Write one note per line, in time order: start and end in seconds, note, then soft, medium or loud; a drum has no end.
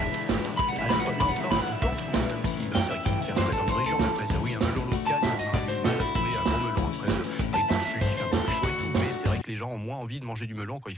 0.00 0.12 E1 loud
0.00 0.12 E2 medium
0.00 0.12 B2 medium
0.00 0.12 E3 medium
0.00 0.12 G#3 medium
0.00 0.11 D4 medium
0.00 0.10 E4 medium
0.00 0.27 E5 loud
0.12 0.27 E3 soft
0.12 0.28 G#3 soft
0.12 0.28 D4 soft
0.12 0.28 E4 medium
0.12 muted upright bass stroke medium
0.12 ride medium
0.28 0.43 G#1 medium
0.28 0.43 E2 medium
0.28 0.44 B2 medium
0.28 0.44 E3 medium
0.28 0.44 G#3 medium
0.28 0.42 D4 medium
0.28 0.42 E4 medium
0.28 snare loud
0.28 ride medium
0.43 0.58 E3 medium
0.43 0.59 G#3 medium
0.43 0.59 D4 medium
0.43 0.59 E4 medium
0.43 ride medium
0.57 0.74 B1 medium
0.57 0.75 E3 medium
0.57 0.74 G#3 medium
0.57 0.74 D4 medium
0.57 0.68 B5 loud
0.57 kick loud
0.57 ride medium
0.62 0.73 E4 medium
0.68 0.78 F#5 medium
0.74 0.89 G#1 medium
0.74 0.89 E3 soft
0.74 0.89 G#3 soft
0.74 0.90 D4 medium
0.74 0.89 E4 medium
0.74 ride medium
0.79 0.89 E5 medium
0.89 1.04 B1 loud
0.89 1.05 E2 medium
0.89 1.05 B2 medium
0.89 1.05 E3 medium
0.89 1.05 G#3 medium
0.89 1.03 D4 medium
0.89 1.02 E4 medium
0.89 1.00 B5 loud
0.89 snare loud
0.89 ride medium
1.00 1.19 E4 medium
1.00 1.09 F#5 medium
1.05 1.20 D2 medium
1.05 1.19 E3 soft
1.05 1.19 G#3 medium
1.05 1.19 D4 medium
1.05 ride medium
1.09 1.20 E5 medium
1.20 1.35 E1 loud
1.20 1.36 E2 medium
1.20 1.36 B2 medium
1.20 1.36 E3 medium
1.20 1.36 G#3 medium
1.20 1.35 D4 medium
1.20 1.34 E4 medium
1.20 1.30 B5 loud
1.20 kick loud
1.20 ride medium
1.28 1.40 F#5 medium
1.35 1.50 E3 soft
1.35 1.50 G#3 soft
1.35 1.50 D4 soft
1.35 1.50 E4 medium
1.35 muted upright bass stroke medium
1.35 ride medium
1.40 1.51 E5 loud
1.50 1.66 G#1 medium
1.50 1.66 E2 medium
1.50 1.67 B2 medium
1.50 1.65 E3 medium
1.50 1.65 G#3 medium
1.50 1.64 D4 medium
1.50 1.63 E4 medium
1.50 1.61 B5 loud
1.50 snare loud
1.50 ride medium
1.62 1.79 E3 soft
1.62 1.80 G#3 soft
1.62 1.81 D4 medium
1.62 1.81 E4 medium
1.62 1.72 F#5 loud
1.67 muted upright bass stroke medium
1.67 ride medium
1.72 1.81 E5 loud
1.80 1.97 B1 medium
1.80 1.97 E3 medium
1.80 1.97 G#3 medium
1.80 1.96 D4 medium
1.80 1.96 E4 medium
1.80 2.43 E5 loud
1.80 kick loud
1.80 ride medium
1.97 2.11 E3 soft
1.97 2.12 G#3 soft
1.97 2.12 D4 soft
1.97 2.13 E4 medium
1.97 ride medium
2.12 2.29 B1 loud
2.12 2.29 E2 medium
2.12 2.29 B2 medium
2.12 2.29 E3 medium
2.12 2.28 G#3 medium
2.12 2.27 D4 medium
2.12 2.27 E4 loud
2.12 snare loud
2.12 ride medium
2.28 2.43 E3 medium
2.28 2.44 G#3 medium
2.28 2.44 D4 medium
2.28 2.44 E4 medium
2.28 ride medium
2.44 2.55 A1 loud
2.44 2.60 A2 medium
2.44 2.60 E3 medium
2.44 2.60 A3 loud
2.44 2.58 C#4 loud
2.44 2.57 E4 loud
2.44 kick loud
2.44 closed hi-hat medium
2.59 2.71 E2 medium
2.59 2.74 A3 soft
2.59 2.75 C#4 medium
2.59 2.75 E4 medium
2.59 closed hi-hat medium
2.74 2.87 F#2 medium
2.74 2.90 E3 medium
2.74 2.90 A3 medium
2.74 2.89 C#4 medium
2.74 2.88 E4 medium
2.74 2.90 G5 loud
2.74 snare loud
2.74 closed hi-hat medium
2.89 3.05 A3 soft
2.89 3.06 C#4 medium
2.89 3.06 E4 medium
2.89 3.05 E5 medium
2.89 muted upright bass stroke medium
2.89 closed hi-hat medium
3.05 3.17 G2 medium
3.05 3.21 A2 medium
3.05 3.21 E3 medium
3.05 3.21 A3 medium
3.05 3.20 C#4 medium
3.05 3.19 E4 medium
3.05 3.21 G5 medium
3.05 kick loud
3.05 closed hi-hat medium
3.20 3.34 A3 soft
3.20 3.35 C#4 medium
3.20 3.36 E4 medium
3.20 3.36 E5 medium
3.20 muted upright bass stroke medium
3.20 closed hi-hat medium
3.34 3.51 E3 medium
3.34 3.52 A3 medium
3.34 3.51 C#4 medium
3.34 3.50 E4 medium
3.34 3.53 C5 medium
3.34 snare loud
3.34 closed hi-hat medium
3.38 3.49 F#2 medium
3.51 3.66 A3 soft
3.51 3.67 C#4 soft
3.51 3.67 E4 medium
3.51 3.69 A4 medium
3.51 kick medium
3.51 closed hi-hat medium
3.67 3.79 E2 medium
3.67 3.83 A2 medium
3.67 3.83 E3 medium
3.67 3.83 A3 medium
3.67 3.83 C#4 medium
3.67 3.81 E4 medium
3.67 3.84 C5 medium
3.67 kick loud
3.67 closed hi-hat medium
3.82 3.94 C#2 medium
3.82 3.99 A3 soft
3.82 3.99 C#4 soft
3.82 3.98 E4 medium
3.82 4.15 A4 medium
3.82 closed hi-hat medium
3.99 4.10 C#2 medium
3.99 4.15 E3 medium
3.99 4.15 A3 medium
3.99 4.14 C#4 medium
3.99 4.13 E4 medium
3.99 snare loud
3.99 closed hi-hat medium
4.15 4.29 A3 soft
4.15 4.29 C#4 soft
4.15 4.29 E4 medium
4.15 closed hi-hat medium
4.30 4.41 C#2 medium
4.30 4.45 A2 medium
4.30 4.45 E3 medium
4.30 4.44 A3 medium
4.30 4.44 C#4 medium
4.30 4.42 E4 loud
4.30 kick loud
4.30 closed hi-hat medium
4.44 4.60 A3 soft
4.44 4.61 C#4 medium
4.44 4.60 E4 medium
4.44 muted upright bass stroke medium
4.44 closed hi-hat medium
4.61 4.73 E2 loud
4.61 4.76 E3 medium
4.61 4.77 A3 medium
4.61 4.76 C#4 medium
4.61 4.75 E4 medium
4.61 snare loud
4.61 closed hi-hat medium
4.76 4.91 A3 soft
4.76 4.92 C#4 medium
4.76 4.92 E4 medium
4.76 kick medium
4.76 closed hi-hat medium
4.91 5.03 D2 loud
4.91 5.07 D3 medium
4.91 5.08 A3 medium
4.91 5.07 D4 medium
4.91 5.06 F#4 medium
4.91 kick loud
4.91 closed hi-hat medium
5.06 5.19 A2 medium
5.06 5.21 A3 soft
5.06 5.21 D4 soft
5.06 5.22 F#4 medium
5.06 5.22 A5 medium
5.06 closed hi-hat medium
5.21 5.35 B2 medium
5.21 5.37 D3 medium
5.21 5.38 A3 medium
5.21 5.37 D4 medium
5.21 5.36 F#4 medium
5.21 5.38 E5 loud
5.21 snare loud
5.21 closed hi-hat medium
5.37 5.52 A3 soft
5.37 5.52 D4 medium
5.37 5.52 F#4 medium
5.37 5.54 D#5 medium
5.37 muted upright bass stroke medium
5.37 closed hi-hat medium
5.52 5.65 B2 medium
5.52 5.68 D3 medium
5.52 5.69 A3 medium
5.52 5.68 D4 medium
5.52 5.67 F#4 medium
5.52 5.69 D5 loud
5.52 kick loud
5.52 closed hi-hat medium
5.68 5.84 A3 soft
5.68 5.85 D4 soft
5.68 5.84 F#4 soft
5.68 5.84 C5 medium
5.68 muted upright bass stroke medium
5.68 closed hi-hat medium
5.84 5.97 B2 loud
5.84 6.00 D3 medium
5.84 6.01 A3 medium
5.84 6.00 D4 medium
5.84 5.99 F#4 medium
5.84 6.00 A4 loud
5.84 snare loud
5.84 closed hi-hat medium
6.00 6.16 A3 soft
6.00 6.16 D4 medium
6.00 6.14 E4 medium
6.00 6.16 F#4 medium
6.00 muted upright bass stroke medium
6.00 kick medium
6.00 closed hi-hat medium
6.15 6.26 A1 loud
6.15 6.31 A2 medium
6.15 6.32 E3 medium
6.15 6.32 A3 medium
6.15 6.31 C#4 medium
6.15 6.76 E4 loud
6.15 6.30 E4 medium
6.15 kick loud
6.15 closed hi-hat medium
6.31 6.42 C#2 medium
6.31 6.45 A3 soft
6.31 6.46 C#4 soft
6.31 6.46 E4 medium
6.31 closed hi-hat medium
6.46 6.57 C#2 medium
6.46 6.62 E3 medium
6.46 6.62 A3 medium
6.46 6.61 C#4 medium
6.46 6.60 E4 medium
6.46 snare loud
6.46 closed hi-hat medium
6.61 6.76 A3 soft
6.61 6.76 C#4 medium
6.61 6.77 E4 medium
6.61 closed hi-hat medium
6.76 6.88 C#2 medium
6.76 6.92 A2 medium
6.76 6.93 E3 medium
6.76 6.92 A3 medium
6.76 6.91 C#4 loud
6.76 6.91 E4 loud
6.76 kick loud
6.76 closed hi-hat medium
6.92 7.07 A3 soft
6.92 7.07 C#4 medium
6.92 7.08 E4 medium
6.92 muted upright bass stroke medium
6.92 closed hi-hat medium
7.07 7.19 G1 medium
7.07 7.23 E3 medium
7.07 7.23 A3 medium
7.07 7.23 C#4 medium
7.07 7.21 E4 medium
7.07 snare loud
7.07 closed hi-hat medium
7.22 7.38 A3 medium
7.22 7.39 C#4 medium
7.22 7.39 E4 medium
7.22 closed hi-hat medium
7.39 7.50 A1 medium
7.39 7.55 A2 medium
7.39 7.55 E3 medium
7.39 7.55 A3 medium
7.39 7.55 C#4 loud
7.39 7.54 E4 loud
7.39 kick loud
7.39 closed hi-hat medium
7.54 7.66 E2 medium
7.54 7.69 A3 soft
7.54 7.70 C#4 soft
7.54 7.71 E4 medium
7.54 7.70 A5 medium
7.54 closed hi-hat medium
7.69 7.81 F#2 medium
7.69 7.85 E3 medium
7.69 7.86 A3 medium
7.69 7.86 C#4 medium
7.69 7.85 E4 medium
7.69 7.84 E5 medium
7.69 snare loud
7.69 closed hi-hat medium
7.85 8.01 A3 soft
7.85 8.01 C#4 medium
7.85 8.01 E4 medium
7.85 8.01 E5 loud
7.85 muted upright bass stroke medium
7.85 closed hi-hat medium
8.01 8.12 G2 medium
8.01 8.17 A2 medium
8.01 8.17 E3 medium
8.01 8.17 A3 medium
8.01 8.16 C#4 medium
8.01 8.15 E4 medium
8.01 8.16 C5 medium
8.01 kick loud
8.01 closed hi-hat medium
8.16 8.31 A3 soft
8.16 8.32 C#4 soft
8.16 8.32 E4 medium
8.16 8.31 C5 medium
8.16 muted upright bass stroke medium
8.16 closed hi-hat medium
8.31 8.43 E2 medium
8.31 8.48 E3 medium
8.31 8.48 A3 medium
8.31 8.48 C#4 medium
8.31 8.46 E4 medium
8.31 8.47 A4 loud
8.31 snare loud
8.31 closed hi-hat medium
8.47 8.62 A3 soft
8.47 8.63 C#4 medium
8.47 8.63 E4 medium
8.47 8.63 E4 loud
8.47 kick medium
8.47 closed hi-hat medium
8.62 8.74 D2 loud
8.62 8.78 D3 medium
8.62 8.78 A3 medium
8.62 8.78 D4 medium
8.62 8.76 F#4 medium
8.62 9.24 F#4 loud
8.62 kick loud
8.62 closed hi-hat medium
8.77 8.90 F#2 medium
8.77 8.93 A3 soft
8.77 8.94 D4 soft
8.77 8.94 F#4 medium
8.77 closed hi-hat medium
8.93 9.06 F#2 medium
8.93 9.09 D3 medium
8.93 9.10 A3 medium
8.93 9.09 D4 medium
8.93 9.07 F#4 medium
8.93 snare loud
8.93 closed hi-hat medium
9.09 9.24 A3 medium
9.09 9.24 D4 medium
9.09 9.25 F#4 medium
9.09 muted upright bass stroke medium
9.09 closed hi-hat medium
9.24 9.36 F#2 medium
9.24 9.40 D3 medium
9.24 9.41 A3 medium
9.24 9.39 D4 medium
9.24 9.38 F#4 loud
9.24 kick loud
9.24 closed hi-hat medium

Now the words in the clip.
Ouais. hein. C'est- À la fois, le- bah, après, on, on peut en trouver, même si ben, c'est vrai qu'il peut faire frais dans nos régions, mais après, oui, un melon local, on aura du mal à trouver un bon melon. Après, euh, vrai que dans le sud, il fait un peu plus chaud et tout, mais c'est vrai que les gens ont moins envie de manger du melon quand il